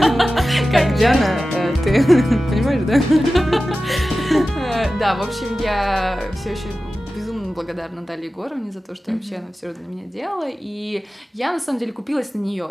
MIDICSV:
0, 0, Header, 1, 5, 480
1, 0, Start_track
1, 0, Key_signature, 5, "major"
1, 0, Tempo, 740741
1, 259, Time_signature, 4, 2, 24, 8
1, 6923, End_track
2, 0, Start_track
2, 0, Title_t, "Alto saxophone"
2, 0, Program_c, 0, 65
2, 25, Note_on_c, 0, 58, 101
2, 268, Note_on_c, 0, 59, 103
2, 278, Note_off_c, 0, 58, 0
2, 499, Note_off_c, 0, 59, 0
2, 503, Note_on_c, 0, 56, 87
2, 724, Note_off_c, 0, 56, 0
2, 752, Note_on_c, 0, 51, 84
2, 1116, Note_off_c, 0, 51, 0
2, 1144, Note_on_c, 0, 52, 88
2, 1917, Note_off_c, 0, 52, 0
2, 2185, Note_on_c, 0, 63, 92
2, 2428, Note_on_c, 0, 66, 93
2, 2438, Note_off_c, 0, 63, 0
2, 2901, Note_off_c, 0, 66, 0
2, 2904, Note_on_c, 0, 68, 100
2, 3125, Note_off_c, 0, 68, 0
2, 3150, Note_on_c, 0, 71, 95
2, 3388, Note_on_c, 0, 70, 114
2, 3398, Note_off_c, 0, 71, 0
2, 3635, Note_on_c, 0, 71, 97
2, 3645, Note_off_c, 0, 70, 0
2, 4107, Note_off_c, 0, 71, 0
2, 4117, Note_on_c, 0, 68, 98
2, 4512, Note_on_c, 0, 70, 100
2, 4521, Note_off_c, 0, 68, 0
2, 4841, Note_on_c, 0, 71, 98
2, 4851, Note_off_c, 0, 70, 0
2, 5790, Note_off_c, 0, 71, 0
2, 6923, End_track
3, 0, Start_track
3, 0, Title_t, "Tine electric piano"
3, 0, Program_c, 1, 4
3, 0, Note_on_c, 1, 51, 74
3, 0, Note_on_c, 1, 54, 65
3, 0, Note_on_c, 1, 58, 73
3, 0, Note_on_c, 1, 59, 67
3, 0, Note_on_c, 1, 66, 77
3, 190, Note_off_c, 1, 51, 0
3, 193, Note_off_c, 1, 54, 0
3, 195, Note_off_c, 1, 58, 0
3, 197, Note_off_c, 1, 59, 0
3, 199, Note_off_c, 1, 66, 0
3, 250, Note_on_c, 1, 49, 66
3, 253, Note_on_c, 1, 52, 64
3, 258, Note_on_c, 1, 56, 60
3, 263, Note_on_c, 1, 59, 61
3, 267, Note_on_c, 1, 63, 74
3, 899, Note_off_c, 1, 49, 0
3, 901, Note_off_c, 1, 52, 0
3, 903, Note_off_c, 1, 56, 0
3, 906, Note_off_c, 1, 59, 0
3, 908, Note_off_c, 1, 63, 0
3, 972, Note_on_c, 1, 49, 59
3, 975, Note_on_c, 1, 64, 62
3, 980, Note_on_c, 1, 56, 57
3, 983, Note_on_c, 1, 59, 59
3, 988, Note_on_c, 1, 63, 78
3, 1212, Note_on_c, 1, 48, 73
3, 1215, Note_off_c, 1, 49, 0
3, 1216, Note_on_c, 1, 52, 67
3, 1217, Note_off_c, 1, 64, 0
3, 1220, Note_off_c, 1, 56, 0
3, 1220, Note_on_c, 1, 57, 71
3, 1221, Note_off_c, 1, 59, 0
3, 1223, Note_off_c, 1, 63, 0
3, 1226, Note_on_c, 1, 58, 64
3, 1229, Note_on_c, 1, 62, 82
3, 1542, Note_off_c, 1, 48, 0
3, 1544, Note_off_c, 1, 52, 0
3, 1546, Note_off_c, 1, 57, 0
3, 1549, Note_off_c, 1, 58, 0
3, 1550, Note_off_c, 1, 62, 0
3, 1605, Note_on_c, 1, 48, 76
3, 1610, Note_on_c, 1, 52, 64
3, 1615, Note_on_c, 1, 57, 68
3, 1618, Note_on_c, 1, 58, 64
3, 1625, Note_on_c, 1, 60, 83
3, 2112, Note_off_c, 1, 48, 0
3, 2114, Note_off_c, 1, 52, 0
3, 2116, Note_off_c, 1, 57, 0
3, 2118, Note_off_c, 1, 58, 0
3, 2121, Note_off_c, 1, 60, 0
3, 2171, Note_on_c, 1, 51, 70
3, 2176, Note_on_c, 1, 54, 63
3, 2181, Note_on_c, 1, 56, 60
3, 2184, Note_on_c, 1, 59, 61
3, 2189, Note_on_c, 1, 66, 71
3, 2605, Note_off_c, 1, 51, 0
3, 2608, Note_off_c, 1, 54, 0
3, 2610, Note_off_c, 1, 56, 0
3, 2612, Note_off_c, 1, 59, 0
3, 2614, Note_off_c, 1, 66, 0
3, 2653, Note_on_c, 1, 51, 80
3, 2658, Note_on_c, 1, 54, 68
3, 2662, Note_on_c, 1, 56, 73
3, 2668, Note_on_c, 1, 59, 72
3, 2671, Note_on_c, 1, 68, 81
3, 3502, Note_off_c, 1, 51, 0
3, 3504, Note_off_c, 1, 54, 0
3, 3506, Note_off_c, 1, 56, 0
3, 3509, Note_off_c, 1, 59, 0
3, 3511, Note_off_c, 1, 68, 0
3, 4089, Note_on_c, 1, 51, 70
3, 4095, Note_on_c, 1, 53, 62
3, 4098, Note_on_c, 1, 56, 62
3, 4103, Note_on_c, 1, 59, 62
3, 4108, Note_on_c, 1, 65, 73
3, 4524, Note_off_c, 1, 51, 0
3, 4527, Note_off_c, 1, 53, 0
3, 4529, Note_off_c, 1, 56, 0
3, 4531, Note_off_c, 1, 59, 0
3, 4533, Note_off_c, 1, 65, 0
3, 4576, Note_on_c, 1, 51, 70
3, 4578, Note_on_c, 1, 53, 63
3, 4583, Note_on_c, 1, 56, 68
3, 4589, Note_on_c, 1, 59, 72
3, 4592, Note_on_c, 1, 65, 86
3, 5055, Note_off_c, 1, 56, 0
3, 5057, Note_on_c, 1, 49, 59
3, 5058, Note_off_c, 1, 51, 0
3, 5058, Note_off_c, 1, 53, 0
3, 5061, Note_off_c, 1, 59, 0
3, 5062, Note_on_c, 1, 56, 64
3, 5065, Note_off_c, 1, 65, 0
3, 5065, Note_on_c, 1, 58, 65
3, 5069, Note_on_c, 1, 59, 66
3, 5075, Note_on_c, 1, 65, 79
3, 5097, Note_on_c, 1, 50, 72
3, 5113, Note_off_c, 1, 49, 0
3, 5906, Note_off_c, 1, 56, 0
3, 5908, Note_off_c, 1, 58, 0
3, 5910, Note_off_c, 1, 59, 0
3, 5913, Note_off_c, 1, 65, 0
3, 5924, Note_off_c, 1, 50, 0
3, 6923, End_track
4, 0, Start_track
4, 0, Title_t, "Upright bass"
4, 0, Program_c, 2, 32
4, 0, Note_on_c, 2, 35, 91
4, 236, Note_off_c, 2, 35, 0
4, 259, Note_on_c, 2, 37, 91
4, 715, Note_off_c, 2, 37, 0
4, 735, Note_on_c, 2, 39, 92
4, 1193, Note_off_c, 2, 39, 0
4, 1217, Note_on_c, 2, 36, 101
4, 1702, Note_off_c, 2, 36, 0
4, 1702, Note_on_c, 2, 38, 90
4, 1941, Note_off_c, 2, 38, 0
4, 1941, Note_on_c, 2, 34, 84
4, 2168, Note_off_c, 2, 34, 0
4, 2180, Note_on_c, 2, 35, 94
4, 2635, Note_off_c, 2, 35, 0
4, 2659, Note_on_c, 2, 34, 88
4, 3115, Note_off_c, 2, 34, 0
4, 3140, Note_on_c, 2, 32, 88
4, 3596, Note_off_c, 2, 32, 0
4, 3620, Note_on_c, 2, 28, 83
4, 4075, Note_off_c, 2, 28, 0
4, 4102, Note_on_c, 2, 29, 90
4, 4583, Note_off_c, 2, 29, 0
4, 4583, Note_on_c, 2, 32, 90
4, 5037, Note_off_c, 2, 32, 0
4, 5061, Note_on_c, 2, 34, 91
4, 5516, Note_off_c, 2, 34, 0
4, 5541, Note_on_c, 2, 33, 83
4, 5996, Note_off_c, 2, 33, 0
4, 6923, End_track
5, 0, Start_track
5, 0, Title_t, "Drums"
5, 16, Note_on_c, 9, 42, 83
5, 16, Note_on_c, 9, 63, 60
5, 16, Note_on_c, 9, 64, 61
5, 16, Note_on_c, 9, 82, 41
5, 81, Note_off_c, 9, 42, 0
5, 81, Note_off_c, 9, 63, 0
5, 81, Note_off_c, 9, 64, 0
5, 81, Note_off_c, 9, 82, 0
5, 173, Note_on_c, 9, 82, 45
5, 179, Note_on_c, 9, 42, 54
5, 238, Note_off_c, 9, 82, 0
5, 243, Note_off_c, 9, 42, 0
5, 258, Note_on_c, 9, 36, 112
5, 258, Note_on_c, 9, 42, 69
5, 259, Note_on_c, 9, 82, 57
5, 322, Note_off_c, 9, 42, 0
5, 323, Note_off_c, 9, 36, 0
5, 324, Note_off_c, 9, 82, 0
5, 410, Note_on_c, 9, 82, 53
5, 413, Note_on_c, 9, 42, 36
5, 474, Note_off_c, 9, 82, 0
5, 478, Note_off_c, 9, 42, 0
5, 492, Note_on_c, 9, 82, 39
5, 501, Note_on_c, 9, 42, 67
5, 556, Note_off_c, 9, 82, 0
5, 566, Note_off_c, 9, 42, 0
5, 647, Note_on_c, 9, 42, 65
5, 656, Note_on_c, 9, 82, 39
5, 712, Note_off_c, 9, 42, 0
5, 721, Note_off_c, 9, 82, 0
5, 734, Note_on_c, 9, 82, 52
5, 736, Note_on_c, 9, 42, 86
5, 743, Note_on_c, 9, 38, 98
5, 798, Note_off_c, 9, 82, 0
5, 800, Note_off_c, 9, 42, 0
5, 808, Note_off_c, 9, 38, 0
5, 890, Note_on_c, 9, 82, 47
5, 897, Note_on_c, 9, 42, 33
5, 954, Note_off_c, 9, 82, 0
5, 962, Note_off_c, 9, 42, 0
5, 976, Note_on_c, 9, 64, 46
5, 976, Note_on_c, 9, 82, 32
5, 979, Note_on_c, 9, 42, 72
5, 1041, Note_off_c, 9, 64, 0
5, 1041, Note_off_c, 9, 82, 0
5, 1044, Note_off_c, 9, 42, 0
5, 1135, Note_on_c, 9, 42, 51
5, 1137, Note_on_c, 9, 36, 93
5, 1137, Note_on_c, 9, 82, 48
5, 1200, Note_off_c, 9, 42, 0
5, 1202, Note_off_c, 9, 36, 0
5, 1202, Note_off_c, 9, 82, 0
5, 1213, Note_on_c, 9, 63, 40
5, 1213, Note_on_c, 9, 82, 59
5, 1277, Note_off_c, 9, 63, 0
5, 1277, Note_off_c, 9, 82, 0
5, 1368, Note_on_c, 9, 82, 49
5, 1432, Note_off_c, 9, 82, 0
5, 1454, Note_on_c, 9, 82, 47
5, 1519, Note_off_c, 9, 82, 0
5, 1610, Note_on_c, 9, 63, 61
5, 1610, Note_on_c, 9, 82, 42
5, 1675, Note_off_c, 9, 63, 0
5, 1675, Note_off_c, 9, 82, 0
5, 1701, Note_on_c, 9, 82, 65
5, 1765, Note_off_c, 9, 82, 0
5, 1861, Note_on_c, 9, 82, 34
5, 1926, Note_off_c, 9, 82, 0
5, 1944, Note_on_c, 9, 63, 56
5, 1944, Note_on_c, 9, 64, 61
5, 1944, Note_on_c, 9, 82, 42
5, 1945, Note_on_c, 9, 38, 98
5, 2009, Note_off_c, 9, 63, 0
5, 2009, Note_off_c, 9, 64, 0
5, 2009, Note_off_c, 9, 82, 0
5, 2010, Note_off_c, 9, 38, 0
5, 2101, Note_on_c, 9, 38, 90
5, 2103, Note_on_c, 9, 82, 46
5, 2165, Note_off_c, 9, 38, 0
5, 2168, Note_off_c, 9, 82, 0
5, 2180, Note_on_c, 9, 42, 72
5, 2181, Note_on_c, 9, 36, 111
5, 2245, Note_off_c, 9, 36, 0
5, 2245, Note_off_c, 9, 42, 0
5, 2334, Note_on_c, 9, 42, 36
5, 2399, Note_off_c, 9, 42, 0
5, 2423, Note_on_c, 9, 42, 62
5, 2487, Note_off_c, 9, 42, 0
5, 2570, Note_on_c, 9, 42, 60
5, 2583, Note_on_c, 9, 36, 92
5, 2635, Note_off_c, 9, 42, 0
5, 2648, Note_off_c, 9, 36, 0
5, 2658, Note_on_c, 9, 42, 88
5, 2665, Note_on_c, 9, 38, 104
5, 2722, Note_off_c, 9, 42, 0
5, 2730, Note_off_c, 9, 38, 0
5, 2818, Note_on_c, 9, 42, 32
5, 2882, Note_off_c, 9, 42, 0
5, 2898, Note_on_c, 9, 42, 67
5, 2905, Note_on_c, 9, 36, 88
5, 2963, Note_off_c, 9, 42, 0
5, 2970, Note_off_c, 9, 36, 0
5, 3057, Note_on_c, 9, 42, 52
5, 3122, Note_off_c, 9, 42, 0
5, 3137, Note_on_c, 9, 42, 72
5, 3140, Note_on_c, 9, 36, 87
5, 3202, Note_off_c, 9, 42, 0
5, 3205, Note_off_c, 9, 36, 0
5, 3385, Note_on_c, 9, 42, 67
5, 3449, Note_off_c, 9, 42, 0
5, 3531, Note_on_c, 9, 42, 45
5, 3596, Note_off_c, 9, 42, 0
5, 3620, Note_on_c, 9, 42, 75
5, 3627, Note_on_c, 9, 38, 101
5, 3685, Note_off_c, 9, 42, 0
5, 3692, Note_off_c, 9, 38, 0
5, 3774, Note_on_c, 9, 42, 32
5, 3839, Note_off_c, 9, 42, 0
5, 3861, Note_on_c, 9, 42, 80
5, 3926, Note_off_c, 9, 42, 0
5, 4021, Note_on_c, 9, 42, 53
5, 4085, Note_off_c, 9, 42, 0
5, 4100, Note_on_c, 9, 42, 74
5, 4102, Note_on_c, 9, 36, 100
5, 4165, Note_off_c, 9, 42, 0
5, 4166, Note_off_c, 9, 36, 0
5, 4258, Note_on_c, 9, 42, 33
5, 4323, Note_off_c, 9, 42, 0
5, 4344, Note_on_c, 9, 42, 61
5, 4408, Note_off_c, 9, 42, 0
5, 4490, Note_on_c, 9, 42, 60
5, 4503, Note_on_c, 9, 36, 88
5, 4555, Note_off_c, 9, 42, 0
5, 4568, Note_off_c, 9, 36, 0
5, 4578, Note_on_c, 9, 42, 85
5, 4585, Note_on_c, 9, 38, 93
5, 4642, Note_off_c, 9, 42, 0
5, 4650, Note_off_c, 9, 38, 0
5, 4823, Note_on_c, 9, 42, 69
5, 4827, Note_on_c, 9, 36, 86
5, 4887, Note_off_c, 9, 42, 0
5, 4892, Note_off_c, 9, 36, 0
5, 4979, Note_on_c, 9, 42, 51
5, 5044, Note_off_c, 9, 42, 0
5, 5058, Note_on_c, 9, 42, 74
5, 5061, Note_on_c, 9, 36, 85
5, 5123, Note_off_c, 9, 42, 0
5, 5126, Note_off_c, 9, 36, 0
5, 5224, Note_on_c, 9, 42, 33
5, 5289, Note_off_c, 9, 42, 0
5, 5307, Note_on_c, 9, 42, 60
5, 5371, Note_off_c, 9, 42, 0
5, 5450, Note_on_c, 9, 42, 44
5, 5515, Note_off_c, 9, 42, 0
5, 5536, Note_on_c, 9, 42, 78
5, 5543, Note_on_c, 9, 38, 96
5, 5601, Note_off_c, 9, 42, 0
5, 5608, Note_off_c, 9, 38, 0
5, 5781, Note_on_c, 9, 42, 83
5, 5787, Note_on_c, 9, 38, 38
5, 5846, Note_off_c, 9, 42, 0
5, 5852, Note_off_c, 9, 38, 0
5, 5938, Note_on_c, 9, 42, 48
5, 6003, Note_off_c, 9, 42, 0
5, 6923, End_track
0, 0, End_of_file